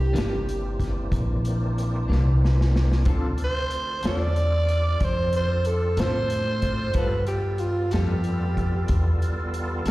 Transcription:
0.00 0.11 C2 medium
0.00 3.04 E3 medium
0.00 3.03 A#3 medium
0.00 3.04 C4 medium
0.00 3.03 D4 medium
0.00 1.08 G4 medium
0.13 1.09 G1 medium
0.13 0.34 C3 medium
0.13 0.34 E3 medium
0.13 0.34 A#3 medium
0.13 0.33 D4 medium
0.13 closed hi-hat medium
0.18 snare medium
0.49 closed hi-hat soft
0.80 kick medium
0.80 snare soft
0.80 closed hi-hat soft
1.12 2.06 A#1 medium
1.12 kick medium
1.12 closed hi-hat medium
1.45 closed hi-hat soft
1.78 closed hi-hat soft
2.08 3.04 C2 medium
2.08 2.29 C3 soft
2.08 2.29 E3 medium
2.08 2.29 A#3 medium
2.08 2.28 D4 medium
2.08 snare soft
2.45 snare medium
2.61 snare medium
2.76 snare medium
2.92 snare medium
3.05 4.01 D2 medium
3.05 3.26 D3 medium
3.05 6.92 C4 medium
3.05 3.27 C4 medium
3.05 6.92 D4 medium
3.05 6.92 F4 medium
3.05 3.27 F4 medium
3.05 6.92 A4 medium
3.05 3.27 A4 medium
3.05 kick medium
3.05 closed hi-hat medium
3.38 closed hi-hat soft
3.44 4.03 C5 medium
3.71 closed hi-hat soft
4.03 4.98 E2 medium
4.03 4.24 D3 soft
4.03 4.24 C4 soft
4.03 4.23 F4 soft
4.03 4.23 A4 medium
4.03 snare medium
4.03 closed hi-hat medium
4.08 5.06 D5 loud
4.36 closed hi-hat soft
4.69 closed hi-hat soft
5.00 5.96 F2 medium
5.00 5.35 C5 medium
5.00 kick medium
5.00 closed hi-hat medium
5.33 5.68 C5 medium
5.33 closed hi-hat soft
5.65 6.01 A4 medium
5.65 closed hi-hat soft
5.97 6.92 A2 medium
5.97 6.19 D3 soft
5.97 6.18 C4 medium
5.97 6.18 F4 medium
5.97 6.18 A4 medium
5.97 6.97 C5 medium
5.97 snare medium
5.97 closed hi-hat medium
6.30 closed hi-hat medium
6.62 kick medium
6.62 closed hi-hat medium
6.94 7.90 G2 medium
6.94 7.14 G3 medium
6.94 9.90 G3 medium
6.94 7.15 B3 medium
6.94 9.90 B3 medium
6.94 7.15 F4 medium
6.94 7.15 A4 medium
6.94 9.90 A4 medium
6.94 7.27 B4 medium
6.94 kick medium
6.94 closed hi-hat medium
6.98 9.90 F4 medium
7.27 7.61 G4 medium
7.27 closed hi-hat medium
7.58 7.94 F4 medium
7.58 closed hi-hat soft
7.91 8.87 F2 medium
7.91 8.13 G3 soft
7.91 8.13 B3 soft
7.91 8.12 F4 medium
7.91 9.22 G4 medium
7.91 8.12 A4 medium
7.91 snare medium
7.91 closed hi-hat medium
8.24 closed hi-hat soft
8.57 kick medium
8.57 closed hi-hat soft
8.88 9.84 E2 medium
8.88 kick medium
8.88 closed hi-hat medium
9.22 closed hi-hat soft
9.54 closed hi-hat soft
9.86 9.90 D2 medium
9.86 9.90 A4 medium
9.86 closed hi-hat medium

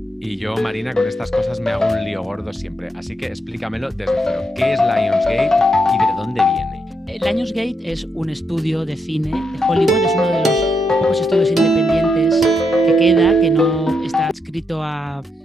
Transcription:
0.57 0.96 A4 medium
0.96 1.31 B4 medium
1.33 1.62 C5 medium
1.66 1.82 D5 medium
1.81 3.13 E5 medium
4.07 4.17 C5 medium
4.17 4.24 E5 soft
4.26 4.62 D5 medium
4.61 4.78 E5 medium
4.79 4.97 F5 medium
4.96 5.11 E5 medium
5.12 5.25 E5 medium
5.26 5.37 D5 medium
5.38 5.51 E5 medium
5.51 5.61 F5 medium
5.61 5.73 G5 medium
5.73 5.86 A5 medium
5.86 6.00 G5 medium
6.00 6.40 A5 medium
6.39 7.25 G5 medium
7.22 8.28 C5 medium
9.33 9.61 C4 medium
9.62 10.04 G5 medium
9.76 10.04 G4 medium
9.88 10.45 A4 medium
10.05 10.46 F5 soft
10.18 10.46 C5 medium
10.33 10.45 E5 medium
10.45 11.62 G4 medium
10.45 10.74 E5 medium
10.62 11.03 D5 medium
10.90 11.02 C5 medium
10.90 11.31 A5 medium
11.03 11.46 C5 medium
11.32 11.60 G4 medium
11.32 11.74 D5 medium
11.57 11.88 A3 medium
11.57 12.39 E4 medium
11.89 12.31 E5 medium
12.04 12.31 E4 medium
12.32 12.73 D5 medium
12.42 13.52 E4 medium
12.42 12.73 A4 medium
12.60 12.71 C5 medium
12.73 13.01 C5 medium
12.88 13.29 B4 medium
13.17 13.29 A4 medium
13.17 13.58 E5 medium
13.30 13.72 A4 medium
13.59 13.86 E4 medium
13.59 14.01 B4 medium
13.87 14.14 C4 medium
14.14 14.31 G5 medium

